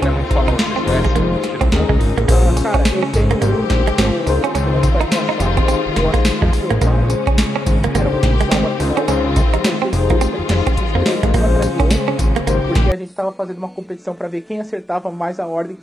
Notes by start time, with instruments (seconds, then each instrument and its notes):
Already playing: string section D#3 C4 F4, tine electric piano D#4 F4 G#4 C5
0.02 analog synth bass C#2, clean electric guitar C#4, closed hi-hat
0.31 muted clean electric guitar stroke, kick, closed hi-hat
0.48 analog synth bass C2, clean electric guitar D#4, closed hi-hat
0.59 snare, closed hi-hat
0.76 clean electric guitar C4
0.87 analog synth bass F1, string section G#3, tine electric piano D#4 G4 G#4 C5, muted clean electric guitar stroke, open hi-hat
1.04 clean electric guitar G#3, kick, closed hi-hat
1.15 analog synth bass F1, clean electric guitar A#3, closed hi-hat
1.44 muted clean electric guitar stroke, snare, closed hi-hat
1.61 analog synth bass C2, clean electric guitar C4, kick, closed hi-hat
1.72 analog synth bass D#2, string section C#3 G#3 D#4, tine electric piano C#4 F4 G#4 A#4, snare, closed hi-hat
1.89 analog synth bass C#2, clean electric guitar G#3, kick
2.00 analog synth bass G#1, muted clean electric guitar stroke, open hi-hat
2.18 analog synth bass A1, clean electric guitar A#3, closed hi-hat
2.28 analog synth bass A#1, string section C#3 G#3 C#4, clean electric guitar A#3, tine electric piano C#4 F4 G#4 C5, kick, closed hi-hat, crash, tambourine
2.57 muted clean electric guitar stroke, closed hi-hat, tambourine
2.74 clean electric guitar C#4, kick, closed hi-hat
2.85 snare, closed hi-hat, tambourine
3.03 clean electric guitar C#4
3.13 analog synth bass G#1, muted clean electric guitar stroke, kick, closed hi-hat, tambourine
3.31 clean electric guitar A#3, closed hi-hat
3.42 analog synth bass G#1, clean electric guitar A#3, tine electric piano D#4 G4 A#4 C5, string section G4, closed hi-hat, tambourine
3.59 analog synth bass A#1
3.70 analog synth bass A#1, muted clean electric guitar stroke, kick, snare, closed hi-hat
3.87 clean electric guitar G#3, closed hi-hat
3.98 analog synth bass G#1, clean electric guitar C4, snare, closed hi-hat, tambourine
4.26 analog synth bass C#2, string section D#3 C4 F4, tine electric piano D#4 F4 G#4 C5, muted clean electric guitar stroke, open hi-hat, tambourine
4.44 clean electric guitar C#4, closed hi-hat
4.55 analog synth bass C#2, clean electric guitar C#4, closed hi-hat, tambourine
4.83 muted clean electric guitar stroke, kick, closed hi-hat, tambourine
5.01 clean electric guitar D#4, closed hi-hat
5.12 snare, closed hi-hat, tambourine
5.29 clean electric guitar D#4
5.40 analog synth bass F1, string section G#3, tine electric piano D#4 G4 G#4 C5, muted clean electric guitar stroke, closed hi-hat, tambourine
5.57 clean electric guitar C4, kick, closed hi-hat
5.68 clean electric guitar C4, closed hi-hat, tambourine
5.86 analog synth bass F1
5.96 analog synth bass F1, muted clean electric guitar stroke, snare, closed hi-hat
6.14 clean electric guitar A#3, kick, closed hi-hat
6.25 snare, closed hi-hat, tambourine
6.42 analog synth bass F2, clean electric guitar G#3, kick
6.53 muted clean electric guitar stroke, open hi-hat, tambourine
6.70 analog synth bass A1, clean electric guitar A#3, closed hi-hat
6.81 analog synth bass A#1, string section C#3 C#4, clean electric guitar A#3, tine electric piano C#4 F4 G#4 C5, kick, closed hi-hat, tambourine
7.10 muted clean electric guitar stroke, closed hi-hat, tambourine
7.27 clean electric guitar C#4, kick, closed hi-hat
7.38 snare, closed hi-hat, tambourine
7.56 clean electric guitar C#4
7.66 analog synth bass G#1, muted clean electric guitar stroke, kick, closed hi-hat, tambourine
7.84 clean electric guitar A#3, closed hi-hat
7.95 analog synth bass G#1, clean electric guitar A#3, tine electric piano D#4 G4 A#4 C5, string section G4, closed hi-hat, tambourine
8.12 analog synth bass A#1
8.23 analog synth bass A#1, muted clean electric guitar stroke, kick, snare, closed hi-hat
8.41 clean electric guitar G#3, closed hi-hat
8.51 analog synth bass G#1, clean electric guitar C4, snare, closed hi-hat, tambourine
8.79 analog synth bass C#2, string section D#3 C4 F4, tine electric piano D#4 F4 G#4 C5, muted clean electric guitar stroke, open hi-hat, tambourine
8.97 clean electric guitar C#4, closed hi-hat
9.08 analog synth bass C#2, clean electric guitar C#4, closed hi-hat, tambourine
9.36 muted clean electric guitar stroke, kick, closed hi-hat, tambourine
9.54 clean electric guitar D#4, closed hi-hat
9.64 snare, closed hi-hat, tambourine
9.82 clean electric guitar C4
9.92 analog synth bass F1, string section D#3 G#3 F4, tine electric piano D#4 G4 G#4 C5, muted clean electric guitar stroke, open hi-hat, tambourine
10.10 clean electric guitar A#3, kick, closed hi-hat
10.21 clean electric guitar C4, closed hi-hat, tambourine
10.39 analog synth bass F1
10.49 analog synth bass F1, muted clean electric guitar stroke, snare, closed hi-hat
10.67 clean electric guitar C4, kick, closed hi-hat
10.77 kick, closed hi-hat
10.95 analog synth bass F2, clean electric guitar A#3, tine electric piano G4 C5
11.06 tine electric piano A#4 D#5, muted clean electric guitar stroke, snare, open hi-hat
11.23 analog synth bass A1, clean electric guitar G#3, tine electric piano C5 F5, kick, closed hi-hat
11.34 analog synth bass A#1, string section C#3 C#4, clean electric guitar A#3, tine electric piano C#4 F4 G#4 C5, kick, crash, tambourine
11.62 muted clean electric guitar stroke, closed hi-hat, tambourine
11.80 clean electric guitar C#4, kick, closed hi-hat
11.90 snare, closed hi-hat, tambourine
12.08 clean electric guitar C#4
12.19 analog synth bass G#1, muted clean electric guitar stroke, kick, closed hi-hat, tambourine
12.36 clean electric guitar A#3, closed hi-hat
12.47 analog synth bass G#1, clean electric guitar A#3, tine electric piano D#4 G4 A#4 C5, string section G4, closed hi-hat, tambourine
12.65 analog synth bass A#1
12.75 analog synth bass A#1, muted clean electric guitar stroke, kick, snare, closed hi-hat